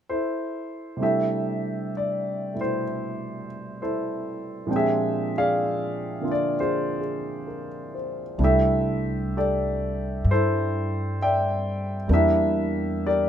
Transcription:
0.10 1.00 E4 soft
0.10 1.01 A4 soft
0.10 1.02 C5 medium
0.97 4.68 C3 soft
0.97 4.69 G3 soft
0.97 2.53 A3 soft
1.01 4.69 D4 soft
1.01 2.55 E4 soft
1.01 2.82 G4 soft
1.01 2.60 A4 soft
1.01 1.89 E5 medium
1.97 2.59 D5 medium
2.54 4.69 B2 soft
2.54 4.68 A3 soft
2.54 2.60 E4 soft
2.61 3.81 E4 soft
2.61 3.81 A4 soft
2.61 3.46 C5 medium
3.82 4.67 E4 soft
3.82 4.68 A4 soft
3.82 4.74 C5 medium
4.67 8.38 A#2 soft
4.67 8.38 F3 soft
4.67 8.39 G#3 soft
4.67 8.39 C4 soft
4.71 6.22 D4 soft
4.71 8.40 G5 soft
4.76 6.53 G4 medium
4.76 5.37 G#4 soft
4.76 5.31 E5 medium
5.38 6.59 G#4 medium
5.38 6.30 D5 medium
5.38 6.30 F5 medium
6.21 8.38 D3 soft
6.21 8.39 A#3 soft
6.21 8.38 D4 soft
6.21 6.59 F4 soft
6.21 8.39 E5 soft
6.32 6.55 D5 medium
6.60 8.38 F4 soft
6.60 6.99 G#4 soft
6.60 7.93 C5 medium
7.01 7.66 G#4 soft
7.47 8.21 A#4 soft
7.95 8.59 C5 soft
8.38 10.20 C2 medium
8.38 12.06 G3 soft
8.38 12.10 A3 soft
8.38 12.09 D4 soft
8.38 10.30 E4 soft
8.44 9.36 G4 medium
8.44 9.36 A4 medium
8.44 9.37 E5 medium
9.37 11.16 G4 soft
9.37 10.30 A4 soft
9.37 10.30 D5 medium
10.25 12.06 G2 medium
10.31 12.09 E4 medium
10.31 12.09 A4 medium
10.31 11.23 C5 medium
11.22 12.09 D5 medium
11.22 12.08 E5 medium
11.22 11.94 G5 medium
12.08 13.28 E2 medium
12.08 13.28 G3 soft
12.08 13.28 A#3 soft
12.08 13.28 D4 soft
12.13 13.28 E4 medium
12.13 13.05 G4 medium
12.13 13.06 A#4 medium
12.13 13.07 E5 medium
13.07 13.28 G4 soft
13.07 13.28 A#4 soft
13.07 13.28 D5 medium

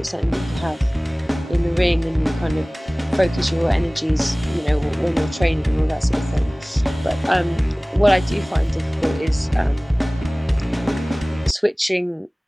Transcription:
0.07 ride medium
0.23 0.55 A#1 medium
0.23 kick loud
0.32 snare loud
0.32 open hi-hat medium
0.56 0.68 D#2 loud
0.56 ride medium
0.81 muted fingered electric bass stroke soft
0.81 kick loud
0.81 ride medium
0.95 1.27 D#2 medium
0.95 ride soft
1.05 ride medium
1.19 ride soft
1.29 1.41 D#2 medium
1.29 snare loud
1.29 ride medium
1.53 1.74 D#2 medium
1.53 kick medium
1.53 ride medium
1.77 1.90 D#2 loud
1.77 kick loud
1.77 ride medium
1.91 kick medium
2.02 ride medium
2.15 2.47 A#1 medium
2.15 kick medium
2.26 snare loud
2.26 ride medium
2.50 2.62 D#2 medium
2.50 ride medium
2.75 ride medium
2.88 3.20 D#2 medium
2.88 ride soft
2.99 snare soft
2.99 ride medium
3.13 snare loud
3.23 3.47 A#1 loud
3.23 ride medium
3.37 snare soft
3.47 3.68 D#2 medium
3.47 ride medium
3.61 ride soft
3.71 3.83 D#2 loud
3.71 kick loud
3.71 ride medium
3.96 ride medium
4.09 4.41 A#1 medium
4.09 kick loud
4.20 snare loud
4.20 open hi-hat medium
4.43 4.56 D#2 loud
4.43 ride medium
4.68 muted fingered electric bass stroke soft
4.68 kick loud
4.68 ride medium
4.82 5.14 D#2 loud
4.82 ride soft
4.93 ride medium
5.07 ride soft
5.17 5.29 D#2 medium
5.17 snare loud
5.17 ride loud
5.41 5.62 D#2 medium
5.41 kick medium
5.41 ride medium
5.65 5.77 D#2 loud
5.65 kick loud
5.65 ride medium
5.79 kick loud
5.90 ride medium
6.03 6.35 A#1 loud
6.03 kick loud
6.13 snare loud
6.13 ride medium
6.37 6.49 D#2 loud
6.37 kick medium
6.37 ride medium
6.62 ride medium
6.76 7.08 D#2 loud
6.76 kick medium
6.85 snare loud
6.85 open hi-hat medium
7.10 7.22 D#2 medium
7.10 ride medium
7.24 snare medium
7.34 7.55 D#2 medium
7.34 ride medium
7.59 7.70 D#2 loud
7.59 kick loud
7.59 ride medium
7.83 ride medium
7.96 8.28 A#1 loud
7.96 kick medium
8.07 snare loud
8.07 open hi-hat medium
8.31 8.43 D#2 loud
8.31 ride medium
8.55 muted fingered electric bass stroke soft
8.55 kick loud
8.55 ride medium
8.69 9.01 D#2 medium
8.69 ride soft
8.80 ride medium
8.93 ride soft
9.03 9.15 D#2 medium
9.03 snare loud
9.03 ride medium
9.27 9.49 D#2 medium
9.27 kick medium
9.27 ride medium
9.52 9.64 D#2 loud
9.52 kick loud
9.52 ride medium
9.66 kick medium
9.77 ride medium
9.90 10.22 A#1 medium
9.90 kick medium
10.00 snare loud
10.00 ride medium
10.24 10.63 D#2 loud
10.24 ride medium
10.49 kick loud
10.49 ride medium
10.63 10.97 A#1 medium
10.63 ride soft
10.73 snare soft
10.73 ride medium
10.87 snare loud
10.97 11.18 D#2 medium
10.97 ride medium
11.11 snare medium
11.21 11.42 D#2 loud
11.21 ride medium
11.46 11.51 D#2 loud
11.46 kick loud
11.46 ride medium

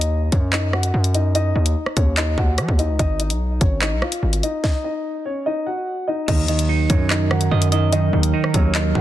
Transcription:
0.00 0.30 D#2 loud
0.00 0.30 D#4 medium
0.00 0.30 D#5 medium
0.00 closed hi-hat medium
0.32 0.91 F#2 loud
0.32 0.52 C#4 medium
0.32 0.52 C#5 medium
0.32 kick loud
0.32 closed hi-hat medium
0.53 0.73 D#4 medium
0.53 0.72 D#5 medium
0.53 cross-stick medium
0.53 clap loud
0.73 1.12 F#4 medium
0.73 1.12 F#5 medium
0.73 cross-stick medium
0.83 closed hi-hat medium
0.94 1.53 F#2 loud
1.04 closed hi-hat medium
1.14 1.34 D#4 medium
1.14 1.34 D#5 medium
1.14 closed hi-hat medium
1.35 1.55 D#4 medium
1.35 1.54 D#5 loud
1.35 closed hi-hat medium
1.56 1.75 D#2 loud
1.56 1.95 D#4 medium
1.56 1.94 D#5 medium
1.66 closed hi-hat medium
1.86 cross-stick medium
1.97 2.36 D#2 loud
1.97 2.16 C#4 medium
1.97 2.16 C#5 medium
1.97 kick loud
1.97 closed hi-hat medium
2.17 2.37 D#4 medium
2.17 2.37 D#5 medium
2.17 clap loud
2.17 closed hi-hat medium
2.38 2.60 D#2 loud
2.38 2.77 F#4 medium
2.38 2.76 F#5 medium
2.38 kick medium
2.58 2.68 F#3 loud
2.58 cross-stick loud
2.58 closed hi-hat medium
2.69 2.91 D#2 loud
2.69 kick medium
2.79 2.99 D#4 medium
2.79 2.98 D#5 medium
2.79 closed hi-hat medium
2.89 2.99 C#2 loud
2.99 3.32 G#1 loud
2.99 3.19 D#4 medium
2.99 3.18 D#5 loud
2.99 kick loud
2.99 closed hi-hat medium
3.20 3.59 D#4 medium
3.20 3.59 D#5 medium
3.20 closed hi-hat medium
3.30 3.59 B1 loud
3.30 closed hi-hat medium
3.61 3.93 G#1 loud
3.61 3.81 C#4 medium
3.61 3.80 C#5 medium
3.61 kick loud
3.61 closed hi-hat medium
3.82 4.01 D#4 medium
3.82 4.01 D#5 medium
3.82 cross-stick medium
3.82 clap loud
3.92 4.02 B1 loud
4.02 4.41 F4 medium
4.02 4.41 F5 medium
4.02 cross-stick loud
4.12 closed hi-hat medium
4.23 4.42 G#1 loud
4.33 closed hi-hat medium
4.43 4.63 D#4 medium
4.43 4.62 D#5 medium
4.43 closed hi-hat medium
4.64 4.84 D#4 medium
4.64 4.83 D#5 loud
4.64 kick loud
4.64 snare medium
4.84 5.23 D#4 medium
4.84 5.23 D#5 medium
5.25 5.45 C#4 medium
5.25 5.45 C#5 medium
5.46 5.66 D#4 medium
5.46 5.65 D#5 medium
5.67 6.06 F#4 medium
5.67 6.05 F#5 medium
6.08 6.27 D#4 medium
6.08 6.27 D#5 medium
6.28 6.87 D#2 loud
6.28 6.47 D#3 medium
6.28 9.00 F#3 medium
6.28 9.00 D#4 medium
6.28 6.48 D#4 medium
6.28 9.00 A#4 medium
6.28 6.47 D#5 loud
6.28 kick loud
6.28 closed hi-hat medium
6.28 crash loud
6.48 7.30 D#3 medium
6.48 6.88 D#4 medium
6.48 6.87 D#5 medium
6.48 closed hi-hat medium
6.59 closed hi-hat medium
6.69 7.72 D#4 medium
6.90 7.49 F#2 loud
6.90 7.92 F#3 medium
6.90 7.10 C#4 medium
6.90 7.09 C#5 medium
6.90 kick loud
6.90 closed hi-hat medium
7.10 7.30 D#4 medium
7.10 7.30 D#5 medium
7.10 cross-stick medium
7.10 clap loud
7.31 7.91 D#3 medium
7.31 7.70 F#4 medium
7.31 7.70 F#5 medium
7.31 cross-stick loud
7.41 closed hi-hat medium
7.51 8.11 F#2 loud
7.51 7.71 D#5 loud
7.62 closed hi-hat medium
7.72 7.92 D#4 medium
7.72 7.91 D#5 medium
7.72 8.75 D#5 medium
7.72 closed hi-hat medium
7.93 8.12 D#3 medium
7.93 8.12 D#4 medium
7.93 8.12 D#5 loud
7.93 closed hi-hat medium
8.13 8.33 D#2 loud
8.13 8.94 D#3 medium
8.13 8.52 D#4 medium
8.13 8.52 D#5 medium
8.23 closed hi-hat medium
8.34 9.00 D#4 medium
8.44 cross-stick medium
8.54 8.94 D#2 loud
8.54 9.00 F#3 medium
8.54 8.74 C#4 medium
8.54 8.74 C#5 medium
8.54 kick loud
8.54 closed hi-hat medium
8.75 8.95 D#4 medium
8.75 8.94 D#5 medium
8.75 clap loud
8.75 closed hi-hat medium
8.95 9.00 D#2 loud
8.95 9.00 D#3 medium
8.95 9.00 F#4 medium
8.95 9.00 F#5 medium
8.95 kick medium

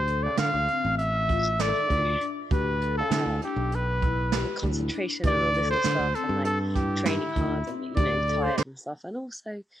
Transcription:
0.00 0.26 D2 medium
0.00 0.24 C5 medium
0.07 0.23 A4 medium
0.07 closed hi-hat soft
0.23 0.38 D5 medium
0.37 0.50 D3 medium
0.37 0.54 D4 medium
0.37 0.95 F5 medium
0.37 snare medium
0.37 closed hi-hat medium
0.54 0.66 D2 medium
0.68 1.00 C4 medium
0.68 closed hi-hat medium
0.85 1.71 A1 medium
0.97 1.62 E5 medium
0.97 closed hi-hat medium
1.29 1.45 F4 medium
1.29 kick medium
1.29 closed hi-hat medium
1.59 1.75 A4 medium
1.59 2.29 D5 medium
1.59 snare loud
1.59 closed hi-hat medium
1.90 2.15 D2 medium
1.90 2.05 F4 medium
1.90 kick medium
1.90 closed hi-hat medium
2.20 2.35 D4 medium
2.20 closed hi-hat medium
2.51 3.00 D2 medium
2.51 2.66 G4 medium
2.51 2.94 B4 medium
2.51 kick medium
2.51 closed hi-hat medium
2.81 2.97 A4 medium
2.81 closed hi-hat medium
2.97 3.39 A4 medium
3.11 3.23 D3 medium
3.11 3.27 E4 medium
3.11 snare medium
3.11 closed hi-hat medium
3.26 3.39 D2 medium
3.42 3.73 D4 medium
3.42 3.76 G4 medium
3.42 closed hi-hat medium
3.56 4.43 B1 medium
3.72 4.65 B4 medium
3.72 closed hi-hat medium
4.02 4.18 E4 medium
4.02 kick medium
4.02 closed hi-hat soft
4.32 4.49 G4 medium
4.32 snare medium
4.32 closed hi-hat medium
4.63 4.88 D2 medium
4.63 4.79 E4 medium
4.63 kick medium
4.63 closed hi-hat soft
4.93 5.09 D4 medium
4.93 closed hi-hat medium
5.23 5.74 D2 medium
5.23 5.40 G4 medium
5.23 5.68 D5 loud
5.23 kick medium
5.23 closed hi-hat medium
5.54 5.70 A4 medium
5.54 closed hi-hat soft
5.70 6.16 C5 loud
5.84 5.98 D3 medium
5.84 6.00 D4 medium
5.84 snare medium
5.84 closed hi-hat medium
5.99 6.12 D2 medium
6.15 6.46 C4 medium
6.15 6.44 A4 medium
6.15 closed hi-hat medium
6.29 7.16 G2 medium
6.45 6.59 A4 medium
6.45 closed hi-hat medium
6.75 6.91 E4 medium
6.75 7.04 G4 medium
6.75 kick medium
6.75 snare soft
6.75 closed hi-hat medium
7.05 7.71 E4 medium
7.05 7.22 G4 medium
7.05 snare loud
7.05 closed hi-hat medium
7.35 7.61 D2 medium
7.35 7.51 E4 medium
7.35 kick medium
7.35 closed hi-hat medium
7.67 7.82 C4 medium
7.67 closed hi-hat medium
7.96 8.47 D2 medium
7.96 8.12 G4 medium
7.96 8.44 D5 medium
7.96 kick medium
7.96 closed hi-hat medium
8.27 8.43 A4 medium
8.27 closed hi-hat soft
8.43 8.57 C5 medium
8.57 8.63 D3 medium
8.57 8.63 D4 medium
8.57 8.63 C5 medium
8.57 snare loud
8.57 closed hi-hat medium

